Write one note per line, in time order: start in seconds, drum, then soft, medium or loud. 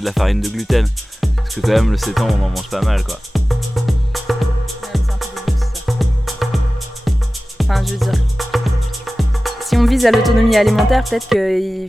0.06 cabasa soft
0.17 kick medium
0.17 cabasa soft
0.44 cabasa medium
0.59 cabasa soft
0.70 kick medium
0.70 cabasa soft
0.85 cabasa soft
0.97 cabasa medium
1.12 cabasa soft
1.23 kick medium
1.23 cabasa soft
1.38 darbuka ka soft
1.50 cabasa medium
1.64 darbuka dum medium
1.64 cabasa soft
1.76 kick loud
1.76 cabasa soft
2.03 darbuka tek soft
2.03 cabasa medium
2.17 darbuka tek medium
2.17 darbuka dum medium
2.17 cabasa soft
2.29 kick medium
2.29 cabasa soft
2.56 cabasa medium
2.71 cabasa soft
2.82 kick medium
2.82 cabasa soft
2.97 darbuka ka soft
2.97 cabasa soft
3.09 cabasa medium
3.24 cabasa soft
3.35 kick medium
3.35 cabasa soft
3.51 darbuka ka soft
3.51 darbuka dum medium
3.51 cabasa soft
3.63 cabasa medium
3.76 darbuka dum medium
3.76 cabasa soft
3.89 kick medium
3.89 cabasa soft
4.15 darbuka tek medium
4.15 cabasa medium
4.29 darbuka tek medium
4.29 darbuka dum medium
4.29 cabasa soft
4.42 kick medium
4.42 cabasa soft
4.69 cabasa medium
4.83 darbuka ka medium
4.83 cabasa soft
4.95 kick medium
4.95 cabasa soft
5.09 darbuka ka soft
5.09 cabasa soft
5.21 darbuka tek medium
5.21 cabasa medium
5.37 darbuka ka medium
5.37 cabasa soft
5.48 kick medium
5.48 cabasa soft
5.62 darbuka ka medium
5.75 cabasa medium
5.88 darbuka dum medium
5.88 cabasa soft
6.01 kick medium
6.01 cabasa soft
6.27 darbuka tek soft
6.27 cabasa medium
6.42 darbuka tek medium
6.42 darbuka dum medium
6.42 cabasa soft
6.54 kick medium
6.54 cabasa soft
6.81 cabasa medium
6.96 cabasa soft
7.07 kick medium
7.07 cabasa soft
7.21 darbuka ka soft
7.21 cabasa soft
7.35 cabasa medium
7.49 cabasa soft
7.60 kick medium
7.60 cabasa soft
7.75 darbuka ka soft
7.75 darbuka dum medium
7.75 cabasa soft
7.87 cabasa medium
8.01 darbuka dum medium
8.01 cabasa soft
8.13 kick medium
8.13 cabasa soft
8.29 cabasa soft
8.39 darbuka tek medium
8.39 cabasa medium
8.54 darbuka tek medium
8.54 darbuka dum medium
8.54 cabasa soft
8.66 kick medium
8.66 cabasa soft
8.82 cabasa soft
8.94 cabasa medium
9.07 darbuka ka medium
9.07 cabasa soft
9.19 kick medium
9.19 cabasa soft
9.34 darbuka ka medium
9.34 cabasa soft
9.46 darbuka tek medium
9.46 cabasa medium
9.61 darbuka ka soft
9.61 cabasa soft
9.72 kick loud
9.72 cabasa soft
9.88 darbuka ka medium
10.00 cabasa medium
10.14 cross-stick medium
10.14 darbuka dum medium
10.14 cabasa soft
10.14 low woodblock medium
10.26 kick loud
10.26 cabasa soft
10.53 cabasa medium
10.67 darbuka dum medium
10.67 cabasa soft
10.79 kick loud
10.79 darbuka tek medium
10.79 cabasa soft
10.79 low woodblock medium
11.06 cabasa medium
11.21 cabasa soft
11.32 kick loud
11.32 cross-stick medium
11.32 cabasa soft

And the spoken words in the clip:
de la farine de gluten. Parce que quand même le sétan on en mange pas mal quoi. Ouais, mais c'est un peu du luxe, ça. Enfin, je veux dire, si on vise à l'autonomie alimentaire, peut-être qu'il